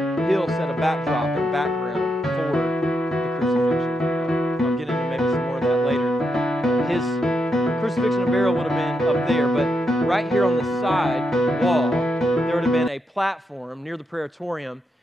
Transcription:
X:1
M:4/4
L:1/8
Q:1/4=204
K:A
V:1 name="Grand piano"
[C,Cc] [E,EA]2 [E,EA]2 [E,EA]2 [D,Dd] | [D,Dd] [F,FA]2 [F,FA]2 [F,FA]2 [C,Cc]- | [C,Cc] [E,EF]2 [E,EF]2 [E,EF]2 [B,,B,B] | [B,,B,B] [E,EF]2 [E,EF]2 [E,EF]2 [B,,B,B] |
z [E,EA]2 [B,,B,B] [E,EA]2 [B,,B,B]2 | [B,,B,B]2 [D,DE] [D,DE]2 [B,,B,B] [D,DE] [B,,B,B]- | [B,,B,B] [E,EA]2 [B,,B,B] [E,EA]2 [B,,B,B]2 | [B,,B,B]2 [D,DE] [D,DE]2 [B,,B,B] [D,DE] [B,,B,B]- |
[B,,B,B] [E,EA]2 [B,,B,B] [E,EA]2 [B,,B,B]2 | [B,,B,B]2 [D,DE] [D,DE]2 [B,,B,B] [D,DE] [B,,B,B]- | [B,,B,B] [E,EA]2 [B,,B,B] [E,EA]2 [B,,B,B]2 |]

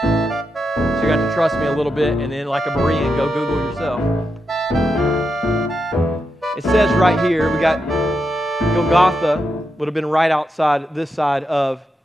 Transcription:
X:1
M:4/4
L:1/16
Q:1/4=122
K:Dm
V:1 name="Bandoneon"
[ea]2 [df]2 [^ce]8- [ce]2 z2 | z4 [df]2 [^ce]2 [Bd]6 [df]2 | z4 [ea]2 [eg]2 [df]6 [fa]2 | z4 [=Bd]2 [A^c]3 [_Bd] [ce]2 [Ac]2 [ce]2 |
[Ad]12 z4 |]
V:2 name="Upright piano" clef=bass
[A,,,A,,^C,E,A,E]2 z4 [E,,,E,,C,E,A,E]2 [A,,,A,,C,E,A,E]2 z2 [E,,,E,,C,E,A,E]2 z/2 G,,,/2 ^G,,,/2 A,,,/2 | [B,,,B,,D,F,B,F]2 z4 [F,,,F,,D,F,B,F]2 [B,,,B,,D,G,B,G]2 z2 [B,,,B,,D,G,B,G]2 z/2 ^F,,,/2 G,,,/2 ^G,,,/2 | [A,,,A,,^C,E,A,E]2 z4 [E,,,E,,C,E,A,E]2 [D,,D,F,A,F]2 z2 [A,,,A,,D,F,A,F]2 z2 | [E,,D,E,^G,=B,E]2 z4 [=B,,,=B,,D,G,B,E]2 [A,,,A,,^C,=G,A,E]2 z2 [E,,,E,,C,G,A,E]2 z/2 B,,,/2 =C,,/2 ^C,,/2 |
[D,,D,F,A,E]2 z4 [A,,,A,,D,F,A,E]2 [D,,D,F,A,E]2 z2 [A,,,A,,D,F,A,E]2 z2 |]
V:3 name="Double bass" clef=bass
A,,,2 z4 E,,,2 A,,,2 z2 E,,,2 ^G,,,2 | B,,,2 z4 F,,,2 B,,,2 z2 B,,,2 G,,,2 | A,,,2 z4 E,,,2 D,,2 z2 A,,,2 z2 | E,,2 z4 =B,,,2 A,,,2 z2 E,,,2 C,,2 |
D,,2 z4 A,,,2 D,,2 z2 A,,,2 z2 |]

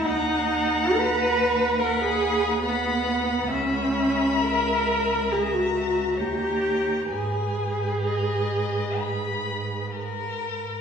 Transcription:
X:1
M:4/4
L:1/16
Q:1/4=66
K:G#m
V:1 name="Violin"
a8 b4 b4 | b8 a4 a4 | g4 d4 b4 A4 |]
V:2 name="Violin"
f8 f4 f4 | e8 e4 c4 | B12- B3 z |]
V:3 name="Viola"
D4 B4 A G3 B,4 | C4 A4 G F3 =G4 | G12 z4 |]
V:4 name="Cello" clef=bass
D,,16 | C,,12 D,,4 | G,,12- G,,3 z |]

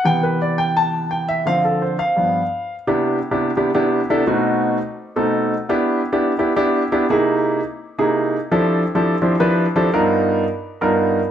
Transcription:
X:1
M:4/4
L:1/16
Q:1/4=170
K:C
V:1 name="Grand piano"
g2 B2 d2 g2 a4 g2 e2 | f2 A2 c2 f8- f z | [C,B,DEG]4 z [C,B,DEG]2 z [C,B,DEG] z [C,B,DEG]3 z [C,B,DEA] z | [B,,A,C^D^F]6 z4 [B,,A,CDA]4 z2 |
[B,DEG]4 z [B,DEG]2 z [B,DEG] z [B,DEG]3 z [B,DEG] z | [C,_B,^DE^G]6 z4 [C,B,DEG]4 z2 | [F,CDEGA]4 z [F,CDEGA]2 z [F,CDEGc] z [F,CDEGB]3 z [F,CDEGA] z | [G,,B,^DF^A]6 z4 [G,,B,DFA]4 z2 |]
V:2 name="Grand piano" clef=bass
[C,E,B,]16 | [D,F,C]6 z2 [G,,F,B,]2 z6 | z16 | z16 |
z16 | z16 | z16 | z16 |]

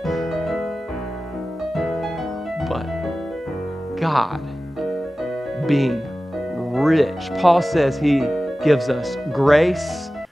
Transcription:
X:1
M:4/4
L:1/16
Q:"Swing" 1/4=140
K:B
V:1 name="Grand piano"
[EGB]2 d2 [GBe]8- [GBe]2 d2 | [GBe]2 g2 f2 e2 f2 e2 [E=Gc]2 B2 | [CFA]12 [FAd]2 c2 | [FBd]2 c2 [DFB]2 c4 [FBd]4 [Ace]2- |
[Ace]2 f2 e d [Ace]4 f e [FAd]2 c2 | [FBd]2 c2 B d c2 d2 e2 f2 e2 |]
V:2 name="Grand piano" clef=bass
[E,,,E,,]4 [G,B,]4 [B,,,B,,]4 [F,B,D]4 | [E,,,E,,]4 [G,B,D]4 [E,,,E,,]4 [=G,B,]4 | [F,,,F,,]4 [F,A,C]4 [C,,C,]4 [F,A,C]4 | B,,4 [F,B,]4 F,,4 [F,B,]4 |
F,,4 [F,A,C]4 C,,4 [F,A,C]4 | B,,4 [F,B,]4 E,,4 [G,B,]4 |]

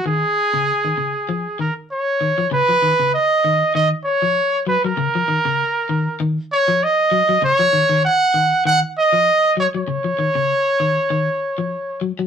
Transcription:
X:1
M:4/4
L:1/16
Q:"Swing 16ths" 1/4=98
K:C#mix
V:1 name="Trumpet"
G8- G2 A2 c4 | B4 d4 d2 c4 B A- | A8 z2 c2 d4 | c4 f4 f2 d4 c c- |
c12- c2 z2 |]
V:2 name="Clean electric guitar" clef=bass
D,2 z C,2 D, C,2 E,2 D, z3 D, E, | C, E, D, C,2 z D,2 D,2 z E,2 z F, F, | C, E, D, C,2 z D,2 D,2 z E,2 z F, F, | C, E, D, D,2 z D,2 D,2 z E,2 z F, F, |
C, E, D, C,2 z D,2 D,2 z E,2 z F, F, |]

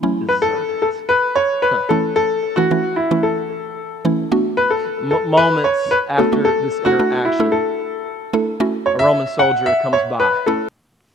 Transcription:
X:1
M:4/4
L:1/16
Q:1/4=112
K:F#m
V:1 name="Grand piano"
z2 B A3 A2 B2 c2 B2 A2 | A3 F3 E2 A6 z2 | z2 B A3 A2 B2 c2 B2 A2 | A3 F3 E2 A6 z2 |
z2 c e3 f2 e2 c2 B2 A2 |]
V:2 name="Synth pluck"
[F,A,CE]6 z8 [E,A,CE]2- | [E,A,CE]2 z [E,A,CE] [E,A,CE]2 z [E,A,CE]4- [E,A,CE] z2 [E,A,CE] z | [A,B,DF]6 z8 [A,B,DF] [A,B,DF] | z3 [A,DEA] [A,DEA]2 z [A,DEA]4- [A,DEA] z2 [A,DEA] z |
[A,CEF]6 z8 [A,CEA]2 |]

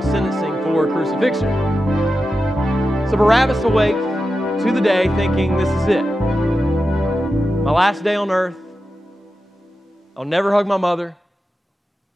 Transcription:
X:1
M:4/4
L:1/16
Q:"Swing 16ths" 1/4=66
K:Am
V:1 name="Analog polysynth"
[G,CDEA]6 [G,CDEA]2 [G,CDEc]3 [G,CDEA]3 [G,CDEA]2 | [G,CDEB]6 [G,CDEB]2 [G,CDEc]3 [G,CDEB]3 [G,CDEB]2 | [G,CDEB]2 z12 z2 |]
V:2 name="Fretless electric bass" clef=bass
C,, z4 z G,,,3 z G,,, C,,4 z | A,,, z4 z E,,,3 z2 A,,,2 D,,2 E,,, | A,,,2 z12 z2 |]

